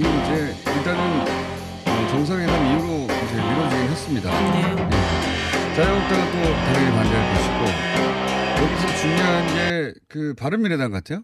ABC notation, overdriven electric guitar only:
X:1
M:4/4
L:1/8
Q:1/4=99
K:Fm
V:1 name="Overdriven electric guitar" clef=bass
[F,,C,F,A,CF] z2 [F,,C,F,A,CF] z2 [F,,C,F,A,CF] z | [F,,C,F,A,CF] z2 [F,,C,F,A,CF] z2 [F,,C,F,A,CF] z | [F,,C,F,] [F,,C,] [F,,C,] [C,G,C] [F,,C,] [F,,C,F,]2 [=B,,^F,=B,]- | [=B,,^F,=B,] z [C,G,C]2 [=F,,C,=F,] [F,,C,] [C,G,C] [F,,C,] |]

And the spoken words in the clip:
이제 일단은 어 정상회담 이후로 이제 미뤄지긴 했습니다. 네. 예. 자유한국당은 또 당연히 반대할 것이고 네. 여기서 중요한 게 그 바른미래당 같아요.